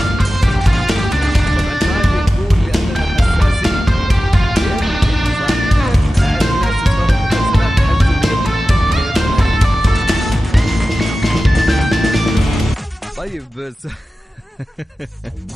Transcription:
0.00 0.13 G1 medium
0.00 0.20 F5 medium
0.20 0.35 G1 medium
0.20 0.42 C5 medium
0.20 kick medium
0.20 ride medium
0.42 0.58 A#1 medium
0.42 0.65 G4 medium
0.42 kick loud
0.42 ride medium
0.66 0.81 A#1 medium
0.66 0.89 F4 medium
0.66 kick medium
0.66 ride medium
0.88 1.04 G1 medium
0.88 1.12 G4 medium
0.88 snare loud
0.88 ride medium
1.12 1.28 C#2 medium
1.12 1.34 D4 medium
1.12 ride medium
1.35 1.66 D1 medium
1.35 2.24 D4 loud
1.35 kick medium
1.35 ride medium
1.59 ride medium
1.81 1.97 D1 medium
1.81 snare loud
1.81 ride medium
2.03 2.19 D1 loud
2.03 kick medium
2.03 ride medium
2.27 2.42 F1 medium
2.27 kick medium
2.27 ride medium
2.50 2.65 F1 medium
2.50 kick medium
2.50 ride medium
2.72 2.87 D1 medium
2.72 snare loud
2.72 ride loud
2.95 3.10 D1 medium
2.95 3.18 G5 loud
2.95 ride medium
3.18 3.49 D1 loud
3.18 3.41 F5 loud
3.18 kick loud
3.18 ride medium
3.41 3.64 D5 medium
3.41 kick medium
3.41 ride medium
3.64 3.79 D1 medium
3.64 3.87 F5 medium
3.64 snare loud
3.64 ride medium
3.87 4.03 D1 medium
3.87 4.10 C5 medium
3.87 kick medium
3.87 ride medium
4.10 4.26 F1 medium
4.10 4.33 G4 medium
4.10 kick loud
4.10 ride medium
4.33 4.48 F1 medium
4.33 4.56 F4 medium
4.33 kick medium
4.33 ride medium
4.56 4.72 D1 medium
4.56 4.79 G4 medium
4.56 snare loud
4.56 ride loud
4.78 4.95 D1 medium
4.78 5.03 D4 medium
4.78 ride medium
5.02 5.33 A#1 loud
5.02 5.92 D4 medium
5.02 kick loud
5.02 ride medium
5.25 ride medium
5.48 5.64 A#1 medium
5.48 snare loud
5.48 ride medium
5.71 5.86 A#1 medium
5.71 kick medium
5.71 ride medium
5.94 6.09 D2 medium
5.94 kick loud
5.94 ride medium
6.17 6.32 D2 medium
6.17 6.40 F5 loud
6.17 kick medium
6.17 ride medium
6.38 6.54 A#1 medium
6.38 6.62 C5 loud
6.38 snare loud
6.38 ride loud
6.61 6.77 G#1 medium
6.61 6.85 A#4 medium
6.61 ride medium
6.86 7.16 A1 medium
6.86 7.08 C#5 medium
6.86 kick loud
6.86 ride medium
7.09 7.31 G5 loud
7.09 kick medium
7.09 ride medium
7.30 7.46 A1 medium
7.30 7.53 C5 medium
7.30 snare loud
7.30 ride medium
7.54 7.70 A1 medium
7.54 7.77 A4 medium
7.54 kick medium
7.54 ride medium
7.77 7.93 C#2 loud
7.77 8.00 C#5 medium
7.77 kick loud
7.77 ride medium
8.00 8.15 C#2 medium
8.00 8.23 G5 medium
8.00 kick medium
8.00 ride medium
8.22 8.38 A1 medium
8.22 8.45 C5 medium
8.22 snare loud
8.22 ride medium
8.46 8.62 A1 medium
8.46 8.68 A4 loud
8.46 ride medium
8.69 8.99 D1 loud
8.69 8.92 D5 loud
8.69 kick loud
8.69 ride medium
8.92 9.14 F5 loud
8.92 ride medium
9.14 9.30 D1 medium
9.14 9.38 C5 medium
9.14 snare loud
9.14 ride medium
9.38 9.53 D1 loud
9.38 9.62 A4 loud
9.38 kick medium
9.38 ride medium
9.61 9.76 F1 medium
9.61 9.85 D5 medium
9.61 kick loud
9.61 ride loud
9.84 10.00 F1 loud
9.84 10.30 A4 loud
9.84 kick medium
9.84 ride medium
10.07 10.22 D1 medium
10.07 snare loud
10.07 ride loud
10.29 10.44 G#1 medium
10.29 ride medium
10.53 10.83 A1 loud
10.53 10.98 C6 loud
10.53 kick loud
10.53 snare medium
10.66 snare medium
10.89 snare medium
10.97 11.13 A1 loud
10.97 11.21 C#6 medium
10.97 snare medium
11.22 11.37 A1 medium
11.22 11.44 C6 loud
11.22 snare medium
11.35 snare medium
11.45 11.60 C#2 medium
11.45 11.68 A5 medium
11.45 kick loud
11.57 snare medium
11.66 11.82 C#2 medium
11.66 11.90 G5 medium
11.66 snare medium
11.90 12.05 A1 medium
11.90 12.14 A5 medium
11.90 snare loud
12.04 snare medium
12.14 12.29 A1 loud
12.14 12.35 D6 loud
12.14 snare medium
12.26 snare medium
12.35 12.58 D1 medium
12.35 12.57 D2 medium
12.35 12.58 A2 loud
12.35 12.58 D3 loud
12.35 kick medium
12.35 crash loud
12.59 12.74 D1 medium
12.59 12.74 D2 medium
12.59 12.74 A2 medium
12.59 ride medium

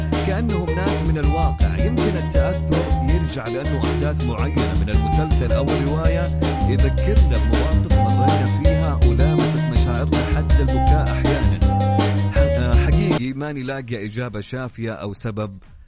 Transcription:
0.00 0.58 D#2 medium
0.12 0.33 F4 medium
0.12 snare medium
0.12 closed hi-hat medium
0.31 closed hi-hat medium
0.49 0.59 G#4 medium
0.49 closed hi-hat medium
0.67 1.00 D#2 medium
0.67 0.88 A#4 medium
0.67 closed hi-hat soft
0.86 snare medium
0.86 closed hi-hat medium
1.05 1.13 D#2 medium
1.05 kick medium
1.05 closed hi-hat soft
1.23 1.40 D#2 medium
1.23 1.43 G4 medium
1.23 kick medium
1.23 closed hi-hat medium
1.42 1.50 D#2 medium
1.42 kick medium
1.42 closed hi-hat medium
1.60 1.77 D#2 medium
1.60 1.70 F4 medium
1.60 kick medium
1.60 closed hi-hat medium
1.78 2.28 D#2 medium
1.78 1.89 C#4 medium
1.78 kick medium
1.78 closed hi-hat medium
1.97 2.07 F4 medium
1.97 snare medium
1.97 closed hi-hat medium
2.16 2.26 D#4 medium
2.16 closed hi-hat medium
2.34 2.83 D#2 medium
2.34 2.55 C#4 medium
2.34 kick medium
2.34 closed hi-hat medium
2.53 closed hi-hat medium
2.72 2.92 C4 medium
2.72 snare medium
2.72 closed hi-hat medium
2.90 3.07 D#2 medium
2.90 kick medium
2.90 closed hi-hat soft
3.08 3.25 D#2 medium
3.08 3.28 D#4 medium
3.08 kick medium
3.08 closed hi-hat medium
3.28 snare soft
3.28 closed hi-hat medium
3.46 3.56 F4 medium
3.46 closed hi-hat medium
3.64 4.29 D#2 medium
3.64 3.75 D#4 medium
3.64 snare soft
3.64 closed hi-hat medium
3.83 4.03 F4 medium
3.83 snare medium
3.83 closed hi-hat medium
4.02 closed hi-hat medium
4.19 4.30 G#4 medium
4.19 closed hi-hat medium
4.38 4.71 D#2 medium
4.38 4.58 A#4 medium
4.38 closed hi-hat medium
4.57 snare medium
4.57 closed hi-hat medium
4.75 4.83 D#2 medium
4.75 kick medium
4.75 closed hi-hat medium
4.93 5.10 D#2 medium
4.93 5.14 G4 medium
4.93 kick medium
4.93 closed hi-hat medium
5.12 5.21 D#2 medium
5.12 kick medium
5.12 snare soft
5.12 closed hi-hat medium
5.31 5.47 D#2 medium
5.31 5.41 F4 medium
5.31 kick medium
5.31 closed hi-hat medium
5.49 5.98 D#2 medium
5.49 5.60 C#4 medium
5.49 kick medium
5.49 closed hi-hat medium
5.67 5.78 F4 medium
5.67 snare medium
5.67 closed hi-hat medium
5.86 5.96 D#4 medium
5.86 closed hi-hat medium
6.04 6.54 D#2 medium
6.04 6.25 C#4 medium
6.04 kick medium
6.04 closed hi-hat medium
6.23 closed hi-hat soft
6.41 6.62 C4 medium
6.41 snare medium
6.41 closed hi-hat medium
6.61 6.77 G2 medium
6.61 kick medium
6.61 closed hi-hat soft
6.78 7.12 C2 loud
6.78 6.89 D#4 medium
6.78 kick loud
6.78 closed hi-hat medium
6.97 7.18 C4 medium
6.97 closed hi-hat medium
7.16 7.65 C2 medium
7.16 kick loud
7.16 closed hi-hat medium
7.34 7.45 D#4 medium
7.34 snare soft
7.34 closed hi-hat medium
7.53 7.73 D#4 medium
7.53 snare loud
7.53 closed hi-hat medium
7.71 7.80 G2 medium
7.71 kick medium
7.71 closed hi-hat medium
7.90 8.55 G2 medium
7.90 8.01 C4 medium
7.90 kick medium
7.90 snare soft
7.90 closed hi-hat medium
8.09 8.29 C4 medium
8.09 closed hi-hat medium
8.28 snare loud
8.28 closed hi-hat medium
8.46 8.56 D#4 medium
8.46 closed hi-hat medium
8.64 8.97 D#2 loud
8.64 8.85 C#4 medium
8.64 kick loud
8.64 closed hi-hat medium
8.83 closed hi-hat medium
9.02 9.18 C#2 medium
9.02 9.12 F4 medium
9.02 kick loud
9.02 closed hi-hat medium
9.20 9.69 D#3 medium
9.20 9.40 F4 medium
9.20 kick medium
9.20 closed hi-hat medium
9.38 snare loud
9.38 closed hi-hat medium
9.56 9.67 D#4 medium
9.56 closed hi-hat medium
9.75 10.24 D#2 medium
9.75 9.96 F4 medium
9.75 kick loud
9.75 closed hi-hat medium
9.94 closed hi-hat medium
10.12 10.33 G#4 medium
10.12 snare loud
10.12 closed hi-hat medium
10.31 10.48 D#2 loud
10.31 kick medium
10.31 closed hi-hat medium
10.50 10.83 C2 loud
10.50 10.60 D#4 medium
10.50 kick loud
10.50 closed hi-hat medium
10.68 10.89 C4 medium
10.68 closed hi-hat medium
10.87 11.36 C2 medium
10.87 kick loud
10.87 closed hi-hat medium
11.06 11.16 D#4 medium
11.06 closed hi-hat medium
11.25 11.45 D#4 medium
11.25 snare loud
11.25 closed hi-hat medium
11.43 11.51 G2 medium
11.43 kick medium
11.43 closed hi-hat medium
11.61 12.26 G2 medium
11.61 11.72 C4 medium
11.61 kick loud
11.61 closed hi-hat medium
11.80 12.00 C4 medium
11.80 closed hi-hat medium
11.98 snare loud
11.98 closed hi-hat medium
12.17 12.28 D#4 medium
12.17 closed hi-hat medium
12.36 12.68 D#2 loud
12.36 12.56 C#4 medium
12.36 kick loud
12.36 closed hi-hat medium
12.54 closed hi-hat medium
12.72 12.89 C#2 medium
12.72 12.84 F4 medium
12.72 kick loud
12.72 closed hi-hat medium
12.92 13.18 D#3 medium
12.92 13.12 F4 medium
12.92 kick medium
12.92 closed hi-hat medium
13.10 snare loud
13.10 closed hi-hat medium

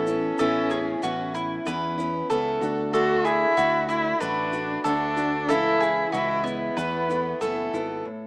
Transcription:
0.00 0.31 A1 medium
0.00 0.38 A4 medium
0.07 0.38 B3 soft
0.07 1.30 C#4 medium
0.07 0.39 C#4 soft
0.07 0.39 E4 medium
0.07 shaker medium
0.39 0.94 A1 medium
0.39 1.03 A2 medium
0.39 1.01 E3 medium
0.39 1.01 B3 medium
0.39 1.02 C#4 medium
0.39 1.03 E4 medium
0.39 0.70 A4 medium
0.39 shaker medium
0.70 1.02 G#4 medium
0.70 shaker medium
1.02 1.58 A1 medium
1.02 1.64 E3 medium
1.02 1.65 B3 medium
1.02 1.66 C#4 medium
1.02 1.67 E4 medium
1.02 1.34 F#4 medium
1.02 shaker medium
1.35 1.66 E4 medium
1.35 shaker medium
1.65 2.22 E2 loud
1.65 1.98 E3 medium
1.65 1.98 B3 medium
1.65 1.98 C#4 medium
1.65 1.96 E4 medium
1.65 2.29 B4 medium
1.65 shaker medium
1.98 2.29 B3 soft
1.98 2.30 C#4 medium
1.98 2.30 E4 medium
1.98 shaker medium
2.30 2.58 C#2 medium
2.30 2.62 E3 medium
2.30 2.62 B3 medium
2.30 2.62 C#4 medium
2.30 2.61 E4 medium
2.30 2.92 A4 medium
2.30 shaker medium
2.61 3.44 D2 medium
2.61 2.93 A3 soft
2.61 2.93 D4 medium
2.61 2.93 F#4 medium
2.61 shaker medium
2.93 3.55 D3 medium
2.93 3.56 A3 medium
2.93 3.57 D4 medium
2.93 3.26 F#4 medium
2.93 3.57 F#4 medium
2.93 3.25 A4 medium
2.93 shaker medium
3.25 3.89 E4 loud
3.25 3.56 G#4 medium
3.25 shaker medium
3.57 4.13 D2 medium
3.57 4.20 D3 medium
3.57 4.21 A3 medium
3.57 4.21 D4 medium
3.57 3.88 F#4 medium
3.57 4.22 F#4 medium
3.57 shaker medium
3.89 4.20 E4 medium
3.89 4.22 E4 medium
3.89 shaker medium
4.20 4.76 A1 loud
4.20 4.53 D3 medium
4.20 4.53 A3 medium
4.20 4.85 D4 medium
4.20 4.53 D4 medium
4.20 4.52 F#4 medium
4.20 4.83 B4 medium
4.20 shaker medium
4.53 4.84 A3 soft
4.53 4.85 D4 soft
4.53 4.85 F#4 soft
4.53 shaker medium
4.84 5.49 D2 medium
4.84 5.17 D3 medium
4.84 5.17 A3 medium
4.84 5.51 D4 loud
4.84 5.16 D4 medium
4.84 5.15 F#4 medium
4.84 5.47 A4 medium
4.84 shaker medium
5.16 5.50 A3 soft
5.16 5.49 D4 soft
5.16 5.49 F#4 medium
5.16 shaker medium
5.49 6.04 C#2 loud
5.49 6.13 C#3 medium
5.49 6.12 E3 medium
5.49 6.14 C#4 medium
5.49 6.13 E4 loud
5.49 6.14 E4 medium
5.49 5.80 A4 medium
5.49 shaker loud
5.80 6.12 G#4 medium
5.80 shaker medium
6.12 6.68 C#2 medium
6.12 6.75 E3 medium
6.12 6.77 G#3 medium
6.12 6.78 C#4 medium
6.12 6.46 E4 medium
6.12 6.78 E4 medium
6.12 6.43 F#4 medium
6.12 shaker medium
6.44 7.73 B3 medium
6.44 6.76 E4 medium
6.44 shaker medium
6.77 7.33 E2 loud
6.77 7.09 E3 medium
6.77 7.09 A3 medium
6.77 7.09 B3 medium
6.77 7.08 E4 medium
6.77 7.40 B4 medium
6.77 shaker medium
7.09 7.40 E3 soft
7.09 7.41 A3 soft
7.09 7.41 B3 soft
7.09 7.41 E4 soft
7.09 shaker medium
7.41 7.70 F#1 medium
7.41 7.73 E3 medium
7.41 7.74 A3 medium
7.41 7.73 B3 medium
7.41 7.72 E4 medium
7.41 8.04 A4 medium
7.41 shaker medium
7.73 8.02 G#1 medium
7.73 8.07 E3 soft
7.73 8.06 A3 soft
7.73 8.06 B3 soft
7.73 8.06 E4 medium
7.73 shaker medium
8.05 8.26 A2 medium

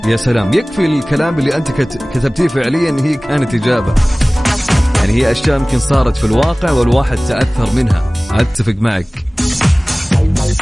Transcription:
0.00 3.44 F3 medium
0.00 3.44 C4 medium
0.00 0.21 D4 medium
0.00 3.44 D4 medium
0.00 0.21 E4 medium
0.00 0.22 F4 medium
0.00 3.44 A4 medium
0.00 3.44 E5 medium
0.00 3.48 A5 medium
0.00 3.48 A6 medium
0.00 closed hi-hat medium
0.04 0.22 C5 medium
0.18 closed hi-hat medium
0.42 0.57 D4 medium
0.42 0.58 E4 medium
0.42 0.46 F4 medium
0.42 0.58 F4 medium
0.42 0.58 D5 medium
0.53 0.60 A3 medium
0.53 closed hi-hat medium
0.67 closed hi-hat medium
0.77 1.24 D4 medium
0.77 1.24 E4 medium
0.77 1.24 F4 medium
0.77 1.24 D5 medium
0.92 0.95 D4 medium
1.02 closed hi-hat medium
1.16 1.19 A3 loud
1.16 closed hi-hat medium
1.26 1.62 D4 medium
1.26 1.62 E4 medium
1.26 1.31 E4 medium
1.26 1.62 F4 medium
1.26 1.62 B4 medium
1.41 1.48 A3 medium
1.41 closed hi-hat soft
1.51 closed hi-hat medium
1.65 1.80 D4 medium
1.65 1.81 E4 medium
1.65 1.81 F4 medium
1.65 1.81 C5 loud
1.65 closed hi-hat soft
1.90 1.93 F4 medium
1.90 closed hi-hat soft
2.00 2.07 A3 medium
2.00 2.18 D4 medium
2.00 2.18 E4 medium
2.00 2.18 F4 medium
2.00 2.19 C5 medium
2.00 closed hi-hat medium
2.15 closed hi-hat medium
2.39 2.54 D4 medium
2.39 2.42 D4 medium
2.39 2.54 E4 medium
2.39 2.54 F4 medium
2.39 2.55 D5 medium
2.39 closed hi-hat soft
2.49 closed hi-hat medium
2.64 2.67 A3 loud
2.64 closed hi-hat medium
2.74 3.21 D4 medium
2.74 3.21 E4 medium
2.74 2.78 E4 medium
2.74 3.21 F4 medium
2.74 3.21 D5 medium
2.89 2.96 A3 medium
2.89 closed hi-hat soft
2.98 closed hi-hat medium
3.13 closed hi-hat soft
3.23 3.50 D4 medium
3.23 3.50 E4 medium
3.23 3.50 F4 medium
3.23 3.50 E5 loud
3.38 3.43 C5 medium
3.38 closed hi-hat soft
3.48 high tom medium
3.62 3.71 D4 medium
3.62 3.71 E4 medium
3.62 3.71 F4 medium
3.62 3.71 C5 medium
3.62 high tom medium
3.72 3.94 D4 loud
3.72 3.94 E4 medium
3.72 3.94 F4 medium
3.72 3.94 C5 loud
3.87 mid tom medium
3.96 4.28 B1 loud
3.96 7.87 D3 medium
3.96 4.15 B3 medium
3.96 4.15 C#4 medium
3.96 4.15 D4 medium
3.96 7.87 A4 medium
3.96 4.15 A4 medium
3.96 8.55 B4 medium
3.96 7.87 C#5 medium
3.96 8.55 F#5 medium
3.96 kick loud
3.96 closed hi-hat medium
3.96 crash loud
4.22 open hi-hat loud
4.36 4.43 B1 medium
4.36 4.51 B3 medium
4.36 4.51 C#4 medium
4.36 4.51 D4 medium
4.36 4.51 B4 medium
4.36 closed hi-hat medium
4.46 finger snap loud
4.46 kick loud
4.46 closed hi-hat medium
4.61 closed hi-hat soft
4.70 4.80 B1 medium
4.70 5.17 B3 medium
4.70 5.17 C#4 medium
4.70 5.18 D4 medium
4.70 5.18 B4 medium
4.70 open hi-hat loud
4.85 5.21 B1 loud
4.85 closed hi-hat medium
4.95 kick loud
4.95 closed hi-hat medium
5.10 closed hi-hat soft
5.19 5.29 D2 medium
5.19 5.55 B3 medium
5.19 5.56 C#4 medium
5.19 5.56 D4 medium
5.19 5.56 F#4 medium
5.19 open hi-hat loud
5.35 closed hi-hat medium
5.44 finger snap loud
5.44 kick loud
5.44 closed hi-hat medium
5.59 5.71 F#1 medium
5.59 5.74 B3 medium
5.59 5.74 C#4 medium
5.59 5.74 D4 medium
5.59 5.74 A4 loud
5.59 closed hi-hat soft
5.69 5.86 A1 loud
5.69 open hi-hat loud
5.84 closed hi-hat medium
5.93 6.24 B1 loud
5.93 6.11 B3 medium
5.93 6.12 C#4 medium
5.93 6.12 D4 medium
5.93 6.12 A4 medium
5.93 kick loud
5.93 closed hi-hat medium
6.18 open hi-hat loud
6.32 6.39 B1 medium
6.32 6.48 B3 medium
6.32 6.48 C#4 medium
6.32 6.48 D4 medium
6.32 6.48 B4 medium
6.32 closed hi-hat medium
6.43 finger snap loud
6.43 kick loud
6.43 closed hi-hat medium
6.58 closed hi-hat soft
6.67 6.77 B1 medium
6.67 7.14 B3 medium
6.67 7.14 C#4 medium
6.67 7.14 D4 medium
6.67 7.14 B4 medium
6.67 open hi-hat loud
6.82 7.18 B1 loud
6.82 closed hi-hat medium
6.92 kick loud
6.92 closed hi-hat medium
7.07 closed hi-hat soft
7.16 7.26 D2 medium
7.16 7.52 B3 medium
7.16 7.52 C#4 medium
7.16 7.52 D4 medium
7.16 7.53 F#4 medium
7.16 open hi-hat loud
7.31 closed hi-hat medium
7.41 finger snap loud
7.41 kick loud
7.41 closed hi-hat medium
7.55 7.67 F#1 medium
7.55 7.71 B3 loud
7.55 7.71 C#4 medium
7.55 7.71 D4 medium
7.55 7.71 A4 loud
7.55 closed hi-hat soft
7.66 7.83 A1 loud
7.66 open hi-hat loud
7.80 closed hi-hat medium
7.90 8.21 E2 loud
7.90 8.55 G3 medium
7.90 8.55 D4 medium
7.90 8.08 E4 medium
7.90 8.08 F#4 medium
7.90 8.09 G4 medium
7.90 8.09 D5 medium
7.90 kick loud
7.90 closed hi-hat medium
8.15 open hi-hat loud
8.29 8.36 E2 medium
8.29 8.44 E4 medium
8.29 8.45 F#4 medium
8.29 8.45 G4 medium
8.29 8.45 E5 medium
8.29 closed hi-hat medium
8.39 finger snap loud
8.39 kick loud
8.39 closed hi-hat medium

